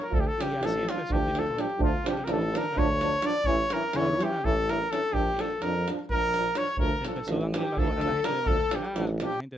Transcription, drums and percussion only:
0.02 davul high soft
0.12 davul low loud
0.41 davul high medium
0.52 davul high soft
0.63 davul high medium
0.76 davul high soft
0.89 davul high medium
1.00 davul high soft
1.10 davul low medium
1.35 davul high medium
1.47 davul high soft
1.58 davul high medium
1.70 davul high soft
1.80 davul low loud
2.06 davul high medium
2.17 davul high soft
2.28 davul high medium
2.42 davul high soft
2.55 davul high medium
2.65 davul high soft
2.77 davul low loud
3.01 davul high medium
3.12 davul high soft
3.22 davul high medium
3.34 davul high soft
3.44 davul low medium
3.70 davul high medium
3.83 davul high soft
3.93 davul high medium
4.08 davul high soft
4.21 davul high medium
4.33 davul high soft
4.45 davul low medium
4.69 davul high medium
4.82 davul high soft
4.93 davul high medium
5.03 davul high soft
5.14 davul low medium
5.27 davul high soft
5.39 davul high medium
5.50 davul high soft
5.62 davul high medium
5.75 davul high soft
5.88 davul high medium
5.99 davul high soft
6.09 davul low medium
6.22 davul high soft
6.34 davul high medium
6.44 davul high soft
6.55 davul high medium
6.67 davul high soft
6.77 davul low medium
7.05 davul high medium
7.16 davul high soft
7.28 davul high medium
7.41 davul high soft
7.54 davul high medium
7.65 davul high soft
7.77 davul low medium
8.01 davul high soft
8.13 davul high soft
8.24 davul high medium
8.34 davul high soft
8.46 davul low loud
8.71 davul high medium
8.85 davul high soft
8.96 davul high medium
9.07 davul high soft
9.20 davul high medium
9.32 davul high soft

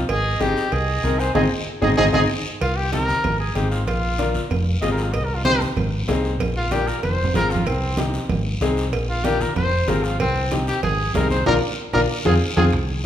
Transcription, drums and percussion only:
0.09 cowbell loud
0.09 high conga soft
0.09 long guiro medium
0.41 high conga loud
0.41 short guiro medium
0.57 short guiro medium
0.72 cowbell medium
0.72 high conga soft
0.72 long guiro medium
1.04 high conga medium
1.04 short guiro medium
1.20 short guiro medium
1.35 high conga loud
1.35 high timbale loud
1.35 long guiro medium
1.82 high conga loud
1.82 high timbale medium
1.82 long guiro loud
1.98 high conga medium
1.98 high timbale loud
1.98 long guiro medium
2.14 high conga medium
2.14 high timbale loud
2.14 long guiro loud
2.61 cowbell loud
2.61 long guiro medium
2.77 high conga soft
2.93 cowbell medium
2.93 high conga loud
2.93 short guiro medium
3.09 high conga medium
3.09 short guiro medium
3.24 cowbell medium
3.24 high conga soft
3.24 low conga medium
3.24 long guiro medium
3.55 cowbell medium
3.55 high conga medium
3.55 short guiro medium
3.71 short guiro medium
3.87 cowbell loud
3.87 long guiro medium
4.03 high conga soft
4.18 cowbell medium
4.18 high conga loud
4.18 short guiro medium
4.34 high conga medium
4.34 short guiro medium
4.50 cowbell loud
4.50 high conga soft
4.50 low conga medium
4.50 long guiro medium
4.82 cowbell medium
4.82 high conga medium
4.82 low timbale medium
4.82 short guiro medium
4.98 short guiro medium
5.13 cowbell loud
5.13 long guiro medium
5.29 high conga soft
5.45 cowbell medium
5.45 high conga loud
5.45 short guiro medium
5.61 high conga medium
5.61 short guiro medium
5.77 cowbell medium
5.77 high conga soft
5.77 low conga medium
5.77 long guiro medium
6.08 cowbell medium
6.08 high conga medium
6.08 low timbale medium
6.08 short guiro medium
6.24 short guiro medium
6.40 cowbell loud
6.40 low conga medium
6.40 long guiro medium
6.56 high conga soft
6.71 cowbell medium
6.71 high conga medium
6.71 short guiro medium
6.88 short guiro medium
7.03 cowbell medium
7.03 high conga medium
7.03 long guiro medium
7.13 high conga medium
7.24 low conga medium
7.34 cowbell medium
7.34 low conga medium
7.34 short guiro medium
7.50 short guiro medium
7.56 low conga medium
7.66 cowbell loud
7.66 long guiro medium
7.82 high conga soft
7.97 cowbell medium
7.97 high conga loud
7.97 short guiro medium
8.14 short guiro medium
8.29 cowbell medium
8.29 high conga soft
8.29 low conga medium
8.29 long guiro medium
8.61 cowbell medium
8.61 high conga medium
8.61 short guiro medium
8.77 short guiro medium
8.93 cowbell loud
8.93 long guiro medium
9.09 high conga soft
9.24 cowbell medium
9.24 high conga loud
9.24 short guiro medium
9.40 high conga medium
9.40 short guiro medium
9.56 cowbell medium
9.56 high conga soft
9.56 low conga medium
9.56 long guiro medium
9.88 cowbell medium
9.88 high conga medium
9.88 low conga medium
9.88 low timbale medium
9.88 short guiro medium
10.04 short guiro medium
10.20 cowbell loud
10.20 low conga medium
10.20 long guiro medium
10.36 high conga soft
10.51 cowbell medium
10.51 high conga loud
10.51 short guiro medium
10.67 short guiro medium
10.83 cowbell loud
10.83 high conga soft
10.83 low conga medium
10.83 long guiro medium
11.15 cowbell medium
11.15 high conga medium
11.15 low conga medium
11.15 low timbale medium
11.15 short guiro medium
11.30 high conga medium
11.30 short guiro medium
11.46 high conga medium
11.46 high timbale loud
11.46 long guiro medium
11.93 high conga loud
11.93 high timbale medium
11.93 long guiro loud
12.25 high conga medium
12.25 high timbale loud
12.25 long guiro loud
12.57 high conga loud
12.57 high timbale loud
12.73 high conga soft
12.73 high timbale medium
12.73 long guiro medium
12.89 high conga medium

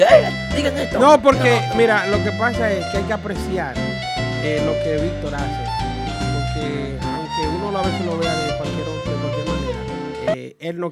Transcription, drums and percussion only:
0.09 kick soft
0.09 ride medium
0.50 kick soft
0.50 hi-hat pedal medium
0.50 ride medium
0.78 ride soft
0.91 kick soft
0.91 ride medium
1.32 kick soft
1.32 hi-hat pedal medium
1.32 ride medium
1.59 ride soft
1.72 kick soft
1.72 ride medium
2.13 kick soft
2.13 hi-hat pedal medium
2.13 ride medium
2.54 kick soft
2.54 ride medium
2.94 kick soft
2.94 hi-hat pedal medium
2.94 ride medium
3.35 kick soft
3.35 ride medium
3.75 kick soft
3.75 hi-hat pedal medium
3.75 ride medium
4.16 kick soft
4.16 ride medium
4.30 snare soft
4.44 snare soft
4.57 kick soft
4.57 hi-hat pedal medium
4.57 ride medium
4.84 ride medium
4.98 kick soft
4.98 ride medium
5.25 snare soft
5.38 kick soft
5.38 hi-hat pedal medium
5.38 ride medium
5.65 ride soft
5.79 kick soft
5.79 ride medium
6.07 snare medium
6.20 kick soft
6.20 hi-hat pedal medium
6.20 ride medium
6.47 ride medium
6.61 kick soft
6.61 ride medium
7.01 kick soft
7.01 hi-hat pedal medium
7.01 ride medium
7.42 kick soft
7.42 ride medium
7.83 kick soft
7.83 hi-hat pedal medium
7.83 ride medium
8.11 ride medium
8.24 kick soft
8.24 ride medium
8.51 kick medium
8.64 snare medium
8.64 hi-hat pedal medium
8.64 ride medium
9.05 kick soft
9.05 ride medium
9.46 snare medium
9.46 hi-hat pedal medium
9.46 ride medium
9.74 ride soft
9.87 kick soft
9.87 ride medium
10.15 ride soft
10.28 snare medium
10.28 hi-hat pedal medium
10.28 ride medium

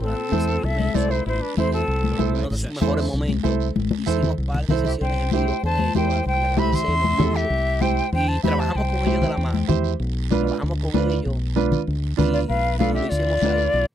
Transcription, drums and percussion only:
0.00 long guiro medium
0.31 high conga medium
0.31 short guiro medium
0.47 short guiro medium
0.63 long guiro medium
0.80 high conga medium
0.95 high conga medium
0.95 short guiro medium
1.11 short guiro medium
1.26 long guiro medium
1.57 high conga medium
1.57 short guiro medium
1.72 short guiro medium
1.88 long guiro medium
2.04 high conga medium
2.19 high conga medium
2.19 short guiro medium
2.35 short guiro medium
2.50 long guiro medium
2.82 high conga medium
2.82 short guiro medium
2.98 short guiro medium
3.13 long guiro medium
3.29 high conga medium
3.45 high conga medium
3.45 short guiro medium
3.60 short guiro medium
3.76 high conga medium
3.76 long guiro medium
3.91 high conga medium
4.07 high conga medium
4.07 short guiro medium
4.23 low conga medium
4.23 short guiro medium
4.38 long guiro medium
4.54 low conga medium
4.69 low conga medium
4.69 short guiro medium
4.85 low conga medium
4.85 short guiro medium
5.01 long guiro medium
5.31 high conga medium
5.31 short guiro medium
5.48 short guiro medium
5.64 long guiro medium
5.79 high conga medium
5.95 high conga medium
5.95 short guiro medium
6.10 short guiro medium
6.26 long guiro medium
6.57 high conga medium
6.57 short guiro medium
6.72 low conga medium
6.72 short guiro medium
6.88 long guiro medium
7.04 high conga medium
7.19 high conga medium
7.19 low conga medium
7.19 short guiro medium
7.34 short guiro medium
7.51 long guiro medium
7.81 high conga medium
7.81 short guiro medium
7.97 short guiro medium
8.13 long guiro medium
8.44 high conga medium
8.44 short guiro medium
8.60 short guiro medium
8.75 long guiro medium
9.07 high conga medium
9.07 short guiro medium
9.22 low conga medium
9.22 short guiro medium
9.37 long guiro medium
9.54 high conga medium
9.69 high conga medium
9.69 low conga medium
9.69 short guiro medium
9.84 short guiro medium
10.00 long guiro medium
10.31 high conga medium
10.31 short guiro medium
10.47 short guiro medium
10.62 long guiro medium
10.94 high conga medium
10.94 short guiro medium
11.10 short guiro medium
11.25 long guiro medium
11.57 high conga medium
11.57 short guiro medium
11.72 low conga medium
11.72 short guiro medium
11.87 long guiro medium
12.19 high conga medium
12.19 low conga medium
12.19 short guiro medium
12.34 short guiro medium
12.50 long guiro medium
12.80 high conga medium
12.80 short guiro medium
12.96 short guiro medium
13.12 long guiro medium
13.42 high conga medium
13.42 short guiro medium
13.58 short guiro medium
13.74 long guiro medium

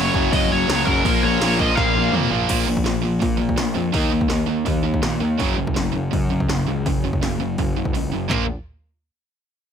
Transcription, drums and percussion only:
0.14 kick loud
0.33 kick loud
0.33 crash medium
0.69 snare loud
0.69 crash medium
0.87 kick medium
1.05 kick loud
1.05 crash medium
1.41 snare loud
1.41 crash medium
1.59 kick medium
1.77 kick loud
1.77 snare medium
1.95 high tom medium
2.13 mid tom loud
2.31 floor tom medium
2.49 kick loud
2.49 open hi-hat medium
2.49 crash loud
2.77 kick medium
2.86 snare loud
2.86 open hi-hat medium
3.22 kick loud
3.22 open hi-hat medium
3.49 kick medium
3.57 snare loud
3.57 open hi-hat medium
3.94 kick loud
3.94 open hi-hat medium
4.21 kick medium
4.30 snare loud
4.30 open hi-hat medium
4.66 kick medium
4.66 open hi-hat soft
4.94 kick medium
5.03 snare loud
5.03 open hi-hat medium
5.40 kick loud
5.40 open hi-hat medium
5.67 kick medium
5.76 snare loud
5.76 open hi-hat medium
6.13 kick loud
6.13 open hi-hat medium
6.40 kick medium
6.49 snare loud
6.49 open hi-hat medium
6.86 kick loud
6.86 open hi-hat medium
7.13 kick medium
7.23 snare loud
7.23 open hi-hat medium
7.58 kick loud
7.58 open hi-hat medium
7.85 kick medium
7.95 open hi-hat medium
8.30 kick medium
8.30 clap medium
8.30 floor tom medium

